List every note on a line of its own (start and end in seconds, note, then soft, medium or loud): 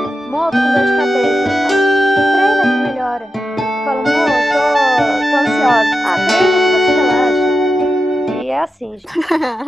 0.00 1.23 D4 medium
0.05 0.71 G2 medium
0.52 2.62 B3 medium
0.52 1.03 G5 medium
0.75 1.41 G2 medium
0.75 1.45 G4 medium
1.01 1.46 F#5 medium
1.23 2.16 D4 medium
1.45 2.12 G2 medium
1.45 1.69 E4 medium
1.45 1.74 F#5 medium
1.69 2.86 G4 medium
1.69 3.08 G5 medium
2.16 2.82 G2 medium
2.16 4.05 D4 medium
2.63 2.84 B3 medium
2.85 3.52 D2 medium
3.34 5.45 A3 medium
3.57 4.23 D2 medium
3.57 4.27 A4 medium
4.06 4.98 D4 medium
4.06 4.30 F#5 loud
4.27 4.93 D2 medium
4.27 5.65 A4 medium
4.27 4.53 A5 medium
4.52 4.74 F#5 loud
4.75 5.00 A5 medium
4.98 5.63 D2 medium
4.98 6.87 D4 medium
4.98 5.24 F#5 medium
5.23 5.48 A5 medium
5.46 5.66 A3 medium
5.46 5.71 F#5 medium
5.69 6.34 D2 medium
5.69 5.95 A5 medium
5.94 7.99 F#5 loud
6.17 6.29 G3 medium
6.29 8.26 A3 soft
6.39 7.04 D2 medium
6.39 7.09 F#4 medium
6.87 7.80 D4 medium
7.09 7.74 D2 medium
7.09 8.43 F#4 medium
7.79 8.43 D2 medium
7.79 8.43 D4 medium
8.27 8.43 A3 medium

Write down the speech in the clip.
Mo, tô com dor de cabeça. Ele fala, treina que melhora. Eu falo, Mo, tô, tô ansiosa. Ah, treina que você relaxa. E é assim, gente.